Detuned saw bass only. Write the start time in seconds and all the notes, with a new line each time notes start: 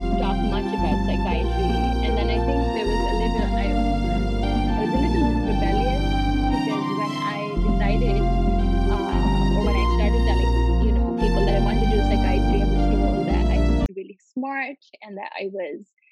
Already playing: F1
0.78 G1
1.30 A#1
2.85 F1
3.37 G1
4.94 A#1
5.47 G1
7.56 F1
9.12 G1
9.65 A#1
11.21 F1
11.73 G1
13.30 A#1
13.82 G1